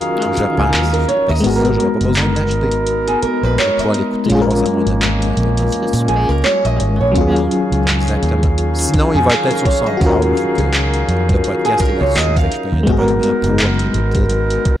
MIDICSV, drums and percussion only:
0, 0, Header, 1, 2, 480
1, 0, Start_track
1, 0, Key_signature, -6, "minor"
1, 0, Tempo, 714286
1, 968, Time_signature, 4, 2, 24, 8
1, 9923, End_track
2, 0, Start_track
2, 0, Title_t, "Drums"
2, 8, Note_on_c, 9, 42, 61
2, 75, Note_off_c, 9, 42, 0
2, 147, Note_on_c, 9, 42, 46
2, 215, Note_off_c, 9, 42, 0
2, 249, Note_on_c, 9, 42, 56
2, 316, Note_off_c, 9, 42, 0
2, 489, Note_on_c, 9, 42, 66
2, 496, Note_on_c, 9, 39, 114
2, 556, Note_off_c, 9, 42, 0
2, 563, Note_off_c, 9, 39, 0
2, 630, Note_on_c, 9, 42, 47
2, 697, Note_off_c, 9, 42, 0
2, 731, Note_on_c, 9, 42, 55
2, 798, Note_off_c, 9, 42, 0
2, 969, Note_on_c, 9, 42, 74
2, 1036, Note_off_c, 9, 42, 0
2, 1108, Note_on_c, 9, 42, 44
2, 1175, Note_off_c, 9, 42, 0
2, 1209, Note_on_c, 9, 42, 62
2, 1276, Note_off_c, 9, 42, 0
2, 1349, Note_on_c, 9, 42, 45
2, 1417, Note_off_c, 9, 42, 0
2, 1447, Note_on_c, 9, 42, 67
2, 1452, Note_on_c, 9, 39, 108
2, 1515, Note_off_c, 9, 42, 0
2, 1519, Note_off_c, 9, 39, 0
2, 1588, Note_on_c, 9, 42, 49
2, 1655, Note_off_c, 9, 42, 0
2, 1687, Note_on_c, 9, 42, 44
2, 1754, Note_off_c, 9, 42, 0
2, 1824, Note_on_c, 9, 42, 52
2, 1892, Note_off_c, 9, 42, 0
2, 1926, Note_on_c, 9, 42, 63
2, 1993, Note_off_c, 9, 42, 0
2, 2067, Note_on_c, 9, 42, 46
2, 2134, Note_off_c, 9, 42, 0
2, 2167, Note_on_c, 9, 42, 55
2, 2234, Note_off_c, 9, 42, 0
2, 2407, Note_on_c, 9, 42, 65
2, 2414, Note_on_c, 9, 39, 112
2, 2474, Note_off_c, 9, 42, 0
2, 2481, Note_off_c, 9, 39, 0
2, 2548, Note_on_c, 9, 42, 46
2, 2615, Note_off_c, 9, 42, 0
2, 2649, Note_on_c, 9, 42, 58
2, 2716, Note_off_c, 9, 42, 0
2, 2888, Note_on_c, 9, 42, 74
2, 2955, Note_off_c, 9, 42, 0
2, 3028, Note_on_c, 9, 42, 48
2, 3095, Note_off_c, 9, 42, 0
2, 3129, Note_on_c, 9, 42, 62
2, 3197, Note_off_c, 9, 42, 0
2, 3270, Note_on_c, 9, 42, 43
2, 3338, Note_off_c, 9, 42, 0
2, 3368, Note_on_c, 9, 42, 67
2, 3373, Note_on_c, 9, 39, 110
2, 3435, Note_off_c, 9, 42, 0
2, 3440, Note_off_c, 9, 39, 0
2, 3508, Note_on_c, 9, 42, 48
2, 3575, Note_off_c, 9, 42, 0
2, 3609, Note_on_c, 9, 42, 45
2, 3676, Note_off_c, 9, 42, 0
2, 3746, Note_on_c, 9, 42, 54
2, 3813, Note_off_c, 9, 42, 0
2, 3846, Note_on_c, 9, 42, 60
2, 3914, Note_off_c, 9, 42, 0
2, 3986, Note_on_c, 9, 42, 44
2, 4054, Note_off_c, 9, 42, 0
2, 4087, Note_on_c, 9, 42, 56
2, 4155, Note_off_c, 9, 42, 0
2, 4327, Note_on_c, 9, 42, 65
2, 4334, Note_on_c, 9, 39, 114
2, 4394, Note_off_c, 9, 42, 0
2, 4401, Note_off_c, 9, 39, 0
2, 4469, Note_on_c, 9, 42, 47
2, 4536, Note_off_c, 9, 42, 0
2, 4569, Note_on_c, 9, 42, 59
2, 4636, Note_off_c, 9, 42, 0
2, 4808, Note_on_c, 9, 36, 109
2, 4808, Note_on_c, 9, 42, 79
2, 4875, Note_off_c, 9, 36, 0
2, 4875, Note_off_c, 9, 42, 0
2, 4948, Note_on_c, 9, 42, 45
2, 5015, Note_off_c, 9, 42, 0
2, 5049, Note_on_c, 9, 42, 60
2, 5116, Note_off_c, 9, 42, 0
2, 5191, Note_on_c, 9, 42, 44
2, 5258, Note_off_c, 9, 42, 0
2, 5289, Note_on_c, 9, 42, 67
2, 5294, Note_on_c, 9, 39, 109
2, 5356, Note_off_c, 9, 42, 0
2, 5361, Note_off_c, 9, 39, 0
2, 5429, Note_on_c, 9, 42, 50
2, 5496, Note_off_c, 9, 42, 0
2, 5528, Note_on_c, 9, 42, 47
2, 5595, Note_off_c, 9, 42, 0
2, 5665, Note_on_c, 9, 42, 55
2, 5666, Note_on_c, 9, 36, 90
2, 5732, Note_off_c, 9, 42, 0
2, 5733, Note_off_c, 9, 36, 0
2, 5765, Note_on_c, 9, 42, 64
2, 5832, Note_off_c, 9, 42, 0
2, 5905, Note_on_c, 9, 42, 45
2, 5972, Note_off_c, 9, 42, 0
2, 6005, Note_on_c, 9, 42, 55
2, 6008, Note_on_c, 9, 36, 86
2, 6072, Note_off_c, 9, 42, 0
2, 6075, Note_off_c, 9, 36, 0
2, 6247, Note_on_c, 9, 42, 64
2, 6254, Note_on_c, 9, 39, 114
2, 6314, Note_off_c, 9, 42, 0
2, 6321, Note_off_c, 9, 39, 0
2, 6388, Note_on_c, 9, 42, 48
2, 6455, Note_off_c, 9, 42, 0
2, 6487, Note_on_c, 9, 36, 98
2, 6489, Note_on_c, 9, 42, 56
2, 6555, Note_off_c, 9, 36, 0
2, 6556, Note_off_c, 9, 42, 0
2, 6728, Note_on_c, 9, 36, 118
2, 6728, Note_on_c, 9, 42, 76
2, 6795, Note_off_c, 9, 42, 0
2, 6796, Note_off_c, 9, 36, 0
2, 6869, Note_on_c, 9, 42, 46
2, 6936, Note_off_c, 9, 42, 0
2, 6969, Note_on_c, 9, 42, 64
2, 7037, Note_off_c, 9, 42, 0
2, 7110, Note_on_c, 9, 42, 44
2, 7178, Note_off_c, 9, 42, 0
2, 7209, Note_on_c, 9, 42, 68
2, 7214, Note_on_c, 9, 39, 114
2, 7276, Note_off_c, 9, 42, 0
2, 7281, Note_off_c, 9, 39, 0
2, 7349, Note_on_c, 9, 42, 47
2, 7416, Note_off_c, 9, 42, 0
2, 7450, Note_on_c, 9, 42, 45
2, 7517, Note_off_c, 9, 42, 0
2, 7588, Note_on_c, 9, 36, 87
2, 7588, Note_on_c, 9, 42, 56
2, 7655, Note_off_c, 9, 36, 0
2, 7655, Note_off_c, 9, 42, 0
2, 7688, Note_on_c, 9, 42, 63
2, 7755, Note_off_c, 9, 42, 0
2, 7828, Note_on_c, 9, 42, 44
2, 7895, Note_off_c, 9, 42, 0
2, 7928, Note_on_c, 9, 42, 55
2, 7930, Note_on_c, 9, 36, 92
2, 7995, Note_off_c, 9, 42, 0
2, 7997, Note_off_c, 9, 36, 0
2, 8168, Note_on_c, 9, 42, 66
2, 8175, Note_on_c, 9, 39, 114
2, 8235, Note_off_c, 9, 42, 0
2, 8242, Note_off_c, 9, 39, 0
2, 8308, Note_on_c, 9, 36, 84
2, 8310, Note_on_c, 9, 42, 48
2, 8376, Note_off_c, 9, 36, 0
2, 8377, Note_off_c, 9, 42, 0
2, 8411, Note_on_c, 9, 42, 61
2, 8478, Note_off_c, 9, 42, 0
2, 8649, Note_on_c, 9, 36, 110
2, 8649, Note_on_c, 9, 42, 80
2, 8716, Note_off_c, 9, 36, 0
2, 8717, Note_off_c, 9, 42, 0
2, 8789, Note_on_c, 9, 42, 45
2, 8856, Note_off_c, 9, 42, 0
2, 8890, Note_on_c, 9, 42, 64
2, 8957, Note_off_c, 9, 42, 0
2, 9031, Note_on_c, 9, 42, 44
2, 9098, Note_off_c, 9, 42, 0
2, 9129, Note_on_c, 9, 42, 67
2, 9134, Note_on_c, 9, 39, 112
2, 9196, Note_off_c, 9, 42, 0
2, 9201, Note_off_c, 9, 39, 0
2, 9269, Note_on_c, 9, 42, 50
2, 9336, Note_off_c, 9, 42, 0
2, 9369, Note_on_c, 9, 42, 47
2, 9436, Note_off_c, 9, 42, 0
2, 9507, Note_on_c, 9, 36, 81
2, 9507, Note_on_c, 9, 42, 57
2, 9574, Note_off_c, 9, 42, 0
2, 9575, Note_off_c, 9, 36, 0
2, 9606, Note_on_c, 9, 42, 62
2, 9673, Note_off_c, 9, 42, 0
2, 9747, Note_on_c, 9, 42, 47
2, 9814, Note_off_c, 9, 42, 0
2, 9847, Note_on_c, 9, 42, 57
2, 9849, Note_on_c, 9, 36, 89
2, 9914, Note_off_c, 9, 42, 0
2, 9916, Note_off_c, 9, 36, 0
2, 9923, End_track
0, 0, End_of_file